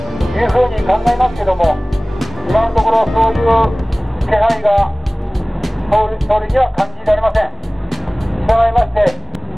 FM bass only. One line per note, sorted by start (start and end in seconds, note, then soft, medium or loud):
0.21 0.44 D2 medium
0.49 0.72 G1 loud
0.78 1.08 F1 medium
1.07 1.30 G1 loud
1.36 1.58 F#1 medium
1.64 1.87 G1 loud
1.93 2.15 G1 loud
2.50 2.72 F1 medium
3.06 3.29 A1 medium
3.35 3.47 D2 loud
3.50 3.61 C2 loud
3.64 3.76 G#1 loud
3.79 3.90 A1 medium
3.92 4.15 A#1 loud
4.21 4.44 A#1 loud
4.78 5.01 D2 medium
5.06 5.29 G1 loud
5.35 5.58 F1 loud
5.64 5.87 G1 medium
5.92 6.15 F#1 medium
6.21 6.44 G1 loud
6.50 6.72 G1 loud
7.07 7.30 F1 medium
7.63 7.86 G1 medium
8.07 8.18 A1 medium
8.20 8.33 G#1 medium
8.36 8.46 A1 medium
8.49 8.72 A#1 loud
8.78 9.01 A#1 loud